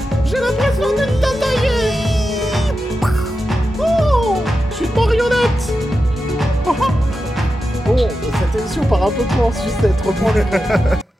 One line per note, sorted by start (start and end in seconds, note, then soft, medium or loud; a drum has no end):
0.00 3.95 C#3 medium
0.00 shaker medium
0.11 3.95 F#3 medium
0.11 7.82 A3 medium
0.11 3.95 E4 medium
0.11 0.18 A4 loud
0.11 0.99 C#5 loud
0.11 kick loud
0.11 closed hi-hat medium
0.11 shaker medium
0.24 0.32 A1 medium
0.24 0.30 A3 medium
0.24 closed hi-hat soft
0.24 shaker soft
0.36 0.42 A3 medium
0.36 open hi-hat loud
0.48 0.56 A1 medium
0.48 0.54 A4 loud
0.48 closed hi-hat medium
0.48 shaker medium
0.60 0.66 A3 medium
0.60 kick loud
0.60 cross-stick medium
0.60 clap loud
0.60 closed hi-hat medium
0.60 shaker medium
0.72 0.80 A1 medium
0.72 0.78 A3 medium
0.72 closed hi-hat soft
0.72 shaker soft
0.84 0.90 G#4 loud
0.84 cross-stick medium
0.84 open hi-hat loud
0.96 1.05 A1 medium
0.96 1.02 A3 medium
0.96 cross-stick medium
0.96 closed hi-hat medium
0.96 shaker medium
1.08 1.15 A3 medium
1.08 1.81 A4 loud
1.08 1.82 A4 loud
1.08 kick loud
1.08 closed hi-hat medium
1.08 shaker medium
1.21 1.29 A1 medium
1.21 1.27 E4 medium
1.21 closed hi-hat soft
1.21 shaker soft
1.32 1.39 A3 medium
1.32 open hi-hat loud
1.45 1.53 A1 medium
1.45 1.51 A3 medium
1.45 closed hi-hat medium
1.45 shaker medium
1.57 1.63 G#4 loud
1.57 kick loud
1.57 clap loud
1.57 closed hi-hat medium
1.57 shaker medium
1.69 1.75 A3 medium
1.69 closed hi-hat soft
1.69 shaker soft
1.81 1.89 A1 medium
1.81 1.87 A3 medium
1.81 2.44 G#4 medium
1.81 2.44 G#4 loud
1.81 open hi-hat loud
1.93 2.01 A1 medium
1.93 1.99 A3 medium
1.93 closed hi-hat medium
1.93 shaker medium
2.05 2.11 A4 loud
2.05 kick loud
2.05 closed hi-hat medium
2.05 shaker medium
2.17 2.25 A1 medium
2.17 2.23 A3 medium
2.17 closed hi-hat soft
2.17 shaker soft
2.29 2.35 A3 medium
2.29 open hi-hat loud
2.42 2.50 A1 medium
2.42 2.48 A4 loud
2.42 closed hi-hat medium
2.42 shaker medium
2.53 2.60 A3 medium
2.53 2.97 F#4 medium
2.53 kick loud
2.53 cross-stick medium
2.53 clap loud
2.53 closed hi-hat medium
2.53 shaker medium
2.66 2.74 A1 medium
2.66 2.72 A3 medium
2.66 closed hi-hat soft
2.66 shaker soft
2.78 2.84 B4 loud
2.78 open hi-hat loud
2.90 2.98 A1 medium
2.90 2.96 A3 medium
2.90 cross-stick medium
2.90 closed hi-hat medium
2.90 shaker medium
3.02 3.08 A3 medium
3.02 3.89 F#4 loud
3.02 3.89 F#4 medium
3.02 kick loud
3.02 closed hi-hat medium
3.02 shaker medium
3.14 3.22 A1 medium
3.14 3.20 C#5 medium
3.14 open hi-hat medium
3.14 shaker soft
3.26 3.32 A3 medium
3.26 open hi-hat loud
3.38 3.46 A1 medium
3.38 3.44 A3 medium
3.38 closed hi-hat medium
3.38 shaker medium
3.50 3.56 C#5 medium
3.50 kick loud
3.50 clap loud
3.50 closed hi-hat medium
3.50 shaker medium
3.63 3.69 A3 medium
3.63 closed hi-hat soft
3.63 shaker soft
3.74 3.83 F#1 medium
3.74 3.81 A3 medium
3.74 open hi-hat loud
3.87 3.95 A1 medium
3.87 3.93 A3 medium
3.87 closed hi-hat medium
3.87 shaker medium
3.98 7.82 D3 medium
3.98 9.75 B3 medium
3.98 11.01 F#4 medium
3.98 7.82 F#4 medium
3.98 4.05 A4 loud
3.98 4.86 D5 loud
3.98 11.01 G#5 medium
3.98 kick loud
3.98 closed hi-hat medium
3.98 shaker medium
4.11 4.19 B1 medium
4.11 4.17 B3 medium
4.11 closed hi-hat soft
4.11 shaker soft
4.23 4.29 B3 medium
4.23 open hi-hat loud
4.35 4.43 B1 medium
4.35 4.41 A4 loud
4.35 closed hi-hat medium
4.35 shaker medium
4.47 4.53 B3 medium
4.47 kick loud
4.47 cross-stick medium
4.47 clap loud
4.47 closed hi-hat medium
4.47 shaker medium
4.59 4.67 B1 medium
4.59 4.65 B3 medium
4.59 closed hi-hat soft
4.59 shaker soft
4.71 4.77 G#4 medium
4.71 cross-stick medium
4.71 open hi-hat loud
4.84 4.92 B1 medium
4.84 4.89 B3 medium
4.84 cross-stick medium
4.84 closed hi-hat medium
4.84 shaker medium
4.95 5.02 B3 medium
4.95 5.58 B4 medium
4.95 5.58 B4 loud
4.95 kick loud
4.95 closed hi-hat medium
4.95 shaker medium
5.08 5.16 B1 medium
5.08 5.14 E4 medium
5.08 closed hi-hat soft
5.08 shaker soft
5.19 5.26 B3 medium
5.19 open hi-hat loud
5.32 5.40 B1 medium
5.32 5.38 B3 medium
5.32 closed hi-hat medium
5.32 shaker medium
5.44 5.50 G#4 medium
5.44 kick loud
5.44 clap loud
5.44 closed hi-hat medium
5.44 shaker medium
5.56 5.62 B3 medium
5.56 closed hi-hat soft
5.56 shaker soft
5.68 5.76 B1 loud
5.68 5.74 B3 medium
5.68 6.42 A4 loud
5.68 6.40 A4 medium
5.68 open hi-hat loud
5.80 5.88 B1 medium
5.80 5.86 B3 medium
5.80 closed hi-hat medium
5.80 shaker medium
5.92 5.98 F#4 loud
5.92 kick loud
5.92 closed hi-hat soft
5.92 shaker medium
6.05 6.13 B1 medium
6.05 6.11 B3 medium
6.05 closed hi-hat soft
6.05 shaker soft
6.16 6.23 B3 medium
6.16 open hi-hat loud
6.29 6.37 B1 medium
6.29 6.35 F#4 loud
6.29 closed hi-hat medium
6.29 shaker medium
6.40 6.47 B3 medium
6.40 6.90 D5 loud
6.40 6.89 D5 medium
6.40 kick loud
6.40 cross-stick medium
6.40 clap loud
6.40 closed hi-hat medium
6.40 shaker medium
6.53 6.61 B1 medium
6.53 6.59 B3 medium
6.53 closed hi-hat soft
6.53 shaker soft
6.65 6.71 E4 loud
6.65 open hi-hat loud
6.77 6.85 B1 medium
6.77 6.83 B3 medium
6.77 cross-stick medium
6.77 closed hi-hat medium
6.77 shaker medium
6.89 6.95 B3 medium
6.89 7.76 E5 loud
6.89 7.76 E5 medium
6.89 kick loud
6.89 closed hi-hat medium
6.89 shaker medium
7.01 7.09 B1 medium
7.01 7.07 C#4 medium
7.01 open hi-hat medium
7.01 shaker soft
7.13 7.19 B3 medium
7.13 open hi-hat loud
7.26 7.34 B1 medium
7.26 7.31 B3 medium
7.26 closed hi-hat medium
7.26 shaker medium
7.37 7.44 E4 loud
7.37 kick loud
7.37 clap loud
7.37 closed hi-hat medium
7.37 shaker medium
7.50 7.56 B3 medium
7.50 closed hi-hat soft
7.50 shaker soft
7.61 7.70 B1 medium
7.61 7.68 B3 medium
7.61 open hi-hat loud
7.74 7.82 B1 medium
7.74 7.80 B3 medium
7.74 closed hi-hat medium
7.74 shaker medium
7.85 11.01 E3 medium
7.85 11.01 G#3 medium
7.85 11.01 G#4 medium
7.85 7.92 G#4 loud
7.85 8.73 E5 loud
7.85 kick loud
7.85 closed hi-hat medium
7.85 shaker medium
7.98 8.06 E1 medium
7.98 8.04 B3 medium
7.98 closed hi-hat soft
7.98 shaker soft
8.10 8.16 B3 medium
8.10 open hi-hat loud
8.22 8.30 E1 medium
8.22 8.28 G#4 loud
8.22 closed hi-hat medium
8.22 shaker medium
8.34 8.40 B3 medium
8.34 kick loud
8.34 cross-stick medium
8.34 clap loud
8.34 closed hi-hat medium
8.34 shaker medium
8.46 8.55 E1 medium
8.46 8.52 B3 medium
8.46 closed hi-hat soft
8.46 shaker soft
8.58 8.65 F#4 loud
8.58 cross-stick medium
8.58 open hi-hat loud
8.71 8.79 E1 medium
8.71 8.77 B3 medium
8.71 cross-stick medium
8.71 closed hi-hat medium
8.71 shaker medium
8.82 8.89 B3 medium
8.82 9.46 C#5 loud
8.82 kick loud
8.82 closed hi-hat soft
8.82 shaker medium
8.95 9.03 E1 medium
8.95 9.01 D4 loud
8.95 closed hi-hat soft
8.95 shaker soft
9.07 9.13 B3 medium
9.07 open hi-hat loud
9.19 9.27 E1 medium
9.19 9.25 B3 medium
9.19 closed hi-hat medium
9.19 shaker medium
9.31 9.37 F#4 loud
9.31 kick loud
9.31 clap loud
9.31 closed hi-hat medium
9.31 shaker medium
9.43 9.49 B3 medium
9.43 closed hi-hat soft
9.43 shaker soft
9.55 9.64 E1 medium
9.55 9.61 B3 medium
9.55 10.18 D5 loud
9.55 10.18 D5 medium
9.55 open hi-hat loud
9.67 9.75 E1 medium
9.67 9.73 B3 medium
9.67 closed hi-hat medium
9.67 shaker medium
9.79 9.85 G#4 loud
9.79 kick loud
9.79 closed hi-hat soft
9.79 shaker medium
9.92 10.00 E1 medium
9.92 9.98 B3 medium
9.92 closed hi-hat soft
9.92 shaker soft
10.03 10.10 B3 medium
10.03 open hi-hat loud
10.16 10.24 E1 medium
10.16 10.22 G#4 loud
10.16 closed hi-hat medium
10.16 shaker medium
10.28 10.34 B3 medium
10.28 10.71 F#5 medium
10.28 kick loud
10.28 cross-stick medium
10.28 clap loud
10.28 closed hi-hat medium
10.28 shaker medium
10.40 10.48 E1 medium
10.40 10.46 B3 medium
10.40 closed hi-hat soft
10.40 shaker soft
10.52 10.58 F#4 medium
10.52 open hi-hat loud
10.64 10.72 E1 medium
10.64 10.70 B3 medium
10.64 cross-stick medium
10.64 closed hi-hat medium
10.64 shaker medium
10.76 10.82 B3 medium
10.76 11.01 G#5 loud
10.76 11.01 G#5 medium
10.76 kick loud
10.76 closed hi-hat medium
10.76 shaker medium
10.88 10.96 E1 medium
10.88 10.94 D4 medium
10.88 open hi-hat medium
10.88 shaker soft